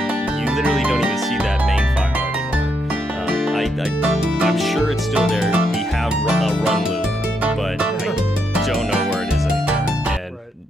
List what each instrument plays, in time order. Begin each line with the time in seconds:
Already playing: steel-string acoustic guitar G3 A#3 D4 G4, five-string banjo G3 G4
0.09 five-string banjo D4, mandolin A5
0.27 upright bass D2, steel-string acoustic guitar D3, five-string banjo D4, mandolin G5
0.47 five-string banjo G3, mandolin A5
0.65 steel-string acoustic guitar G3 A#3 D4 G4, five-string banjo G4, mandolin A#5
0.84 five-string banjo D4, mandolin C6
1.02 steel-string acoustic guitar G3 A#3 D4 G4, five-string banjo G4, mandolin A#5
1.22 five-string banjo D4, mandolin A5
1.40 upright bass C2, steel-string acoustic guitar C3, five-string banjo G3, mandolin G5
1.59 five-string banjo E4, mandolin G#5
1.78 steel-string acoustic guitar A#2, five-string banjo G4, mandolin A5
1.97 five-string banjo E4, mandolin A#5
2.15 steel-string acoustic guitar C3, five-string banjo G4, mandolin C6
2.34 five-string banjo C4, mandolin A#5
2.52 upright bass D2, steel-string acoustic guitar D3, five-string banjo D4, mandolin A5
2.90 steel-string acoustic guitar D3 A3 D4 F4, five-string banjo G4
3.10 five-string banjo D4
3.27 steel-string acoustic guitar D3 A3 D4 F4, five-string banjo G4
3.47 five-string banjo D4
3.65 upright bass D2, steel-string acoustic guitar D3
3.85 steel-string acoustic guitar A4
4.02 steel-string acoustic guitar F3 A3 D4 E4 G4, five-string banjo A3 D4, mandolin F4 A4 E5 D6
4.23 steel-string acoustic guitar E4
4.40 steel-string acoustic guitar F3 A3 D4 E4 F4, five-string banjo A3 D4, mandolin F4 A4 E5 D6
4.60 steel-string acoustic guitar G4
4.78 upright bass A1, steel-string acoustic guitar A2 A4
4.99 steel-string acoustic guitar D5
5.15 steel-string acoustic guitar F3 A3 D4 E4 F5, five-string banjo A3 D4, mandolin F4 A4 E5 D6
5.29 steel-string acoustic guitar A5
5.42 steel-string acoustic guitar G5
5.52 steel-string acoustic guitar F3 A3 D4 E4 F5, five-string banjo A3 D4, mandolin F4 A4 E5 D6
5.72 steel-string acoustic guitar D4 E4 G5
5.91 upright bass D2, steel-string acoustic guitar D3 A5
6.11 steel-string acoustic guitar A#5
6.28 steel-string acoustic guitar F3 A3 D4 E4 G5, five-string banjo A3 D4, mandolin F4 A4 E5 D6
6.48 steel-string acoustic guitar E5
6.65 steel-string acoustic guitar F3 A3 D4 E4 F5, five-string banjo A3 D4, mandolin F4 A4 E5 D6
6.85 steel-string acoustic guitar D4 E4 E5
7.04 upright bass A1, steel-string acoustic guitar A2 D5
7.24 steel-string acoustic guitar A4
7.41 steel-string acoustic guitar D3, five-string banjo A3 D4, mandolin F4 A4 E5 D6
7.79 steel-string acoustic guitar A2 A4, five-string banjo A3 D4, mandolin F4 A4 E5 D6
7.99 steel-string acoustic guitar A#4
8.16 upright bass G1, steel-string acoustic guitar G2 C5
8.36 steel-string acoustic guitar D5
8.54 steel-string acoustic guitar G3 A#3 D4 G4 E5, five-string banjo G3 D4, mandolin A#3 G4 D5 G5
8.74 steel-string acoustic guitar F5
8.91 steel-string acoustic guitar G3 A#3 D4 G4 G5, five-string banjo G3 D4, mandolin A#3 G4 D5 G5
9.12 steel-string acoustic guitar F5
9.30 upright bass D2, steel-string acoustic guitar D3 E5
9.50 steel-string acoustic guitar F5
9.67 upright bass A#1, steel-string acoustic guitar A#2 G5, five-string banjo G3 D4, mandolin A#3 G4 D5 G5
9.87 steel-string acoustic guitar A5
10.04 upright bass C2, steel-string acoustic guitar C3 A#5, five-string banjo G3 D4, mandolin A#3 G4 D5 G5